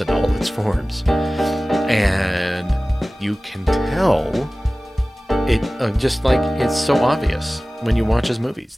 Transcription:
0.00 6.25 A#3 medium
0.00 8.57 G5 medium
0.00 1.04 A5 medium
0.00 1.04 D6 loud
0.08 0.39 G1 loud
0.08 1.00 A#3 medium
0.08 1.00 D4 medium
0.08 1.00 G4 medium
0.08 1.00 A4 loud
0.08 closed hi-hat medium
0.29 kick loud
0.29 closed hi-hat soft
0.41 snare loud
0.41 snare medium
0.60 closed hi-hat medium
0.72 1.04 A#1 loud
0.72 kick medium
0.72 closed hi-hat medium
0.94 closed hi-hat medium
1.05 2.00 D#2 loud
1.05 1.36 A#3 loud
1.05 1.37 D4 medium
1.05 1.37 D#4 medium
1.05 1.37 G4 loud
1.05 8.57 D6 medium
1.05 3.64 D#6 medium
1.05 kick loud
1.05 closed hi-hat loud
1.25 closed hi-hat medium
1.38 1.68 A#3 medium
1.38 1.68 D4 medium
1.38 1.68 D#4 medium
1.38 1.68 G4 loud
1.38 closed hi-hat medium
1.58 closed hi-hat medium
1.69 3.23 A#3 loud
1.69 3.23 D4 medium
1.69 3.23 D#4 medium
1.69 3.23 G4 loud
1.69 snare loud
1.74 snare medium
1.91 snare soft
1.91 closed hi-hat medium
2.04 2.34 D#2 medium
2.04 kick medium
2.04 closed hi-hat medium
2.24 closed hi-hat medium
2.37 closed hi-hat medium
2.56 closed hi-hat medium
2.69 2.99 C2 medium
2.69 kick loud
2.69 closed hi-hat medium
2.89 kick loud
2.89 closed hi-hat soft
3.02 snare loud
3.02 snare medium
3.21 closed hi-hat medium
3.33 closed hi-hat medium
3.55 closed hi-hat medium
3.67 4.65 G1 loud
3.67 5.03 A#3 medium
3.67 5.03 D4 medium
3.67 5.03 G4 medium
3.67 5.03 A4 loud
3.67 6.26 A5 medium
3.67 kick loud
3.67 closed hi-hat loud
3.86 closed hi-hat medium
4.00 closed hi-hat medium
4.19 closed hi-hat medium
4.33 snare loud
4.33 snare medium
4.52 closed hi-hat medium
4.65 4.95 A1 medium
4.65 kick medium
4.65 closed hi-hat medium
4.85 closed hi-hat medium
4.98 kick medium
4.98 closed hi-hat medium
5.17 closed hi-hat medium
5.29 5.60 G1 loud
5.29 6.21 A#3 loud
5.29 6.21 D4 medium
5.29 6.21 G4 medium
5.29 6.22 A4 loud
5.29 closed hi-hat medium
5.50 kick loud
5.50 closed hi-hat soft
5.63 snare loud
5.63 snare medium
5.82 closed hi-hat medium
5.94 6.26 A#1 loud
5.94 kick medium
5.94 closed hi-hat medium
6.16 closed hi-hat medium
6.27 7.22 D#2 loud
6.27 6.58 A#3 loud
6.27 6.58 D4 medium
6.27 6.59 D#4 loud
6.27 6.59 G4 loud
6.27 8.57 A#4 medium
6.27 8.57 D#6 medium
6.27 kick loud
6.27 closed hi-hat loud
6.47 closed hi-hat medium
6.60 6.90 A#3 medium
6.60 6.90 D4 medium
6.60 6.90 D#4 medium
6.60 6.90 G4 loud
6.60 closed hi-hat medium
6.80 closed hi-hat medium
6.91 8.45 A#3 medium
6.91 8.45 D4 medium
6.91 8.45 D#4 medium
6.91 8.45 G4 loud
6.91 snare loud
6.95 snare medium
7.13 snare soft
7.13 closed hi-hat medium
7.26 7.56 D#2 medium
7.26 kick medium
7.26 closed hi-hat medium
7.46 closed hi-hat medium
7.59 closed hi-hat medium
7.78 closed hi-hat medium
7.91 8.21 C2 loud
7.91 kick loud
7.91 closed hi-hat medium
8.11 kick loud
8.11 closed hi-hat soft
8.23 snare loud
8.23 snare medium
8.43 closed hi-hat medium

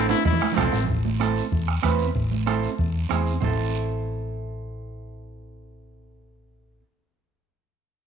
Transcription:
0.00 0.12 A1 loud
0.00 0.15 C4 medium
0.00 0.15 E4 medium
0.00 0.15 A4 medium
0.09 0.24 E4 loud
0.09 high conga medium
0.09 high timbale medium
0.09 short guiro medium
0.25 0.38 E2 loud
0.25 0.57 E4 medium
0.25 bombo low medium
0.25 cowbell medium
0.25 low timbale medium
0.25 long guiro medium
0.31 low conga loud
0.41 bombo rim medium
0.41 high conga medium
0.41 low timbale medium
0.52 0.88 C4 medium
0.52 low conga medium
0.56 0.71 B1 medium
0.56 0.79 C4 medium
0.56 0.79 E4 medium
0.56 0.79 A4 medium
0.56 bombo low medium
0.56 bombo rim medium
0.56 low timbale medium
0.56 short guiro medium
0.62 low conga medium
0.72 0.87 A1 medium
0.72 low timbale medium
0.72 short guiro medium
0.84 low conga medium
0.89 1.40 A1 medium
0.89 bombo low medium
0.89 long guiro medium
1.05 high conga medium
1.20 1.42 C4 medium
1.20 1.42 E4 medium
1.20 1.43 A4 medium
1.20 bombo rim medium
1.20 high conga medium
1.20 short guiro medium
1.36 short guiro medium
1.52 1.77 E2 medium
1.52 bombo low medium
1.52 long guiro medium
1.68 bombo rim medium
1.83 2.09 E2 medium
1.83 2.05 C4 medium
1.83 2.06 E4 medium
1.83 2.06 B4 medium
1.83 bombo low medium
1.83 bombo rim medium
1.83 high conga medium
1.83 short guiro medium
1.99 short guiro medium
2.15 2.66 A1 medium
2.15 bombo low medium
2.15 long guiro medium
2.31 high conga medium
2.46 2.69 C4 medium
2.46 2.69 E4 medium
2.46 2.70 A4 medium
2.46 bombo rim medium
2.46 high conga medium
2.46 short guiro medium
2.63 short guiro medium
2.78 3.04 E2 medium
2.78 bombo low medium
2.78 long guiro medium
3.09 3.36 E2 medium
3.09 3.32 C4 medium
3.09 3.32 E4 medium
3.09 3.33 G#4 medium
3.09 bombo rim medium
3.09 high conga medium
3.09 short guiro medium
3.26 short guiro medium
3.41 6.81 A1 medium
3.41 6.79 C4 medium
3.41 6.81 E4 medium
3.41 6.83 A4 medium
3.41 bombo low medium
3.41 low conga medium
3.41 long guiro medium

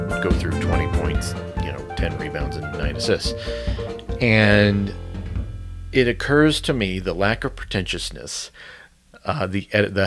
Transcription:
0.00 0.10 F5 medium
0.08 0.28 F3 medium
0.08 0.34 F4 medium
0.08 0.35 A4 medium
0.08 0.35 C5 medium
0.08 0.90 D5 medium
0.08 0.90 F5 medium
0.08 closed hi-hat loud
0.08 shaker loud
0.21 closed hi-hat medium
0.21 shaker soft
0.31 0.59 F2 loud
0.31 kick loud
0.31 snare medium
0.31 shaker medium
0.50 0.57 C4 medium
0.50 0.64 F4 medium
0.50 0.64 A4 medium
0.50 0.65 C5 medium
0.50 0.57 C5 medium
0.50 high tom medium
0.50 shaker loud
0.63 0.90 F2 medium
0.63 0.73 D4 medium
0.63 0.73 D5 loud
0.63 high tom medium
0.63 shaker soft
0.71 1.12 C4 medium
0.71 0.85 F4 medium
0.71 0.85 A4 medium
0.71 0.85 C5 medium
0.71 1.12 C5 medium
0.71 1.12 G5 loud
0.71 kick medium
0.71 mid tom medium
0.71 shaker medium
0.92 1.12 F2 loud
0.92 1.12 F4 medium
0.92 1.12 A4 medium
0.92 1.12 C5 loud
0.92 floor tom loud
0.92 shaker loud
1.05 floor tom loud
1.05 shaker soft
1.14 1.51 F2 loud
1.14 1.58 F5 medium
1.14 kick loud
1.14 crash medium
1.25 1.31 F4 medium
1.25 1.31 A4 soft
1.25 1.31 C5 medium
1.34 1.48 F4 medium
1.34 1.49 A4 medium
1.34 1.49 D5 medium
1.34 cross-stick medium
1.34 closed hi-hat medium
1.47 closed hi-hat medium
1.56 1.75 F2 medium
1.56 1.70 F4 medium
1.56 1.70 A4 medium
1.56 1.70 C5 medium
1.56 1.90 A5 medium
1.56 kick medium
1.56 closed hi-hat medium
1.77 2.15 F2 medium
1.77 1.96 F4 medium
1.77 1.96 A4 medium
1.77 1.97 C5 medium
1.77 closed hi-hat medium
1.89 1.96 G5 medium
1.89 closed hi-hat soft
1.97 2.04 G5 medium
1.97 kick loud
1.97 closed hi-hat medium
2.05 2.11 G5 medium
2.09 2.16 F4 medium
2.09 2.16 A4 medium
2.09 2.16 C5 medium
2.09 cross-stick medium
2.18 2.48 F2 medium
2.18 2.32 F4 medium
2.18 2.33 A4 medium
2.18 2.33 C5 medium
2.18 2.25 G5 medium
2.18 cross-stick medium
2.18 closed hi-hat medium
2.27 2.33 G5 soft
2.27 closed hi-hat medium
2.35 2.40 G5 medium
2.40 2.59 F4 medium
2.40 2.60 A4 soft
2.40 2.60 C5 medium
2.40 2.48 G5 medium
2.40 kick medium
2.40 closed hi-hat medium
2.49 2.71 F2 medium
2.49 2.57 G5 medium
2.62 4.06 F5 medium
2.62 closed hi-hat medium
2.72 2.82 F4 medium
2.72 2.83 A4 medium
2.72 2.83 C5 medium
2.72 cross-stick medium
2.72 closed hi-hat medium
2.83 3.19 A#1 loud
2.83 kick medium
2.83 closed hi-hat medium
2.93 2.99 F4 medium
2.93 3.00 A#4 medium
2.93 3.00 D5 medium
3.02 3.16 F4 medium
3.02 3.17 A#4 medium
3.02 3.17 F5 medium
3.02 cross-stick medium
3.02 closed hi-hat medium
3.15 closed hi-hat medium
3.24 3.43 A#1 medium
3.24 3.38 F4 medium
3.24 3.38 A#4 medium
3.24 3.38 D5 medium
3.24 kick medium
3.24 closed hi-hat medium
3.45 3.83 A#1 medium
3.45 3.64 F4 medium
3.45 3.65 A#4 medium
3.45 3.65 D5 medium
3.45 closed hi-hat medium
3.58 closed hi-hat medium
3.67 kick medium
3.67 closed hi-hat medium
3.77 3.83 F4 medium
3.77 3.84 A#4 medium
3.77 3.84 D5 medium
3.77 cross-stick medium
3.86 4.16 A#1 medium
3.86 4.00 F4 medium
3.86 4.00 A#4 medium
3.86 4.01 F5 medium
3.86 cross-stick medium
3.86 closed hi-hat medium
4.00 closed hi-hat medium
4.08 4.28 F4 medium
4.08 4.28 A#4 medium
4.08 4.28 C5 medium
4.08 4.35 F5 soft
4.08 kick medium
4.08 closed hi-hat soft
4.21 4.39 A#1 medium
4.30 closed hi-hat medium
4.37 4.41 D5 medium
4.37 cross-stick medium
4.37 closed hi-hat soft
4.41 4.47 F4 medium
4.41 4.51 A#4 medium
4.41 4.52 D5 medium
4.48 8.12 F1 medium
4.48 8.10 F4 medium
4.48 8.12 A4 medium
4.48 kick medium
4.48 ride medium
4.53 8.14 C5 medium
5.14 mid tom soft
5.26 floor tom soft
5.36 kick medium

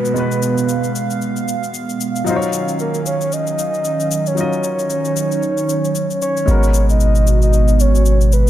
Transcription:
0.00 2.23 B2 medium
0.00 0.11 G#3 medium
0.00 2.23 G#3 medium
0.00 0.14 B3 medium
0.00 2.23 B3 medium
0.00 0.13 F#4 medium
0.00 0.14 F#4 medium
0.00 0.14 B4 medium
0.00 0.92 B4 medium
0.00 downlifter medium
0.05 shaker medium
0.14 2.22 G#3 medium
0.14 2.23 B3 medium
0.14 2.24 F#4 medium
0.14 4.33 F5 medium
0.14 shaker medium
0.19 2.24 B4 medium
0.32 shaker medium
0.42 shaker medium
0.58 shaker medium
0.69 shaker medium
0.84 shaker soft
0.95 shaker medium
1.10 shaker soft
1.22 shaker medium
1.36 shaker medium
1.48 shaker medium
1.64 shaker medium
1.74 shaker medium
1.89 shaker medium
2.01 shaker medium
2.16 shaker medium
2.25 6.44 D#3 medium
2.25 4.32 F#3 medium
2.25 6.44 F#3 medium
2.25 6.44 C#4 medium
2.25 4.33 D#4 medium
2.25 4.34 F4 medium
2.25 shaker medium
2.30 2.36 C5 medium
2.36 4.38 C#5 medium
2.42 shaker medium
2.53 shaker medium
2.68 shaker medium
2.79 3.04 A#4 medium
2.79 shaker medium
2.94 shaker soft
3.06 3.34 C#5 loud
3.06 shaker medium
3.21 shaker soft
3.32 4.29 D#5 loud
3.32 shaker medium
3.47 shaker medium
3.59 shaker medium
3.74 shaker medium
3.85 shaker medium
4.00 shaker soft
4.11 shaker loud
4.26 6.22 C#5 loud
4.26 shaker medium
4.35 6.43 F#3 medium
4.35 6.44 D#4 medium
4.35 6.46 D#4 medium
4.35 6.45 F4 medium
4.35 shaker medium
4.41 6.46 D#5 medium
4.53 shaker medium
4.64 shaker medium
4.79 shaker medium
4.90 shaker medium
5.05 shaker soft
5.17 shaker medium
5.32 shaker soft
5.43 shaker medium
5.57 shaker medium
5.69 shaker medium
5.85 shaker medium
5.95 shaker medium
6.11 shaker medium
6.22 6.86 C#5 loud
6.22 shaker medium
6.37 shaker medium
6.46 8.50 G#1 medium
6.46 8.50 B2 medium
6.46 8.50 G#3 medium
6.46 8.50 B3 medium
6.46 8.50 F#4 medium
6.46 shaker medium
6.51 8.50 A#4 medium
6.63 shaker medium
6.74 shaker medium
6.89 7.39 D#5 loud
6.89 shaker medium
7.00 shaker medium
7.15 shaker soft
7.27 shaker medium
7.42 7.82 D#5 loud
7.42 shaker soft
7.53 shaker medium
7.68 shaker medium
7.80 8.33 C#5 loud
7.80 shaker medium
7.95 shaker medium
8.06 shaker medium
8.21 shaker medium
8.32 8.50 B4 medium
8.32 shaker medium

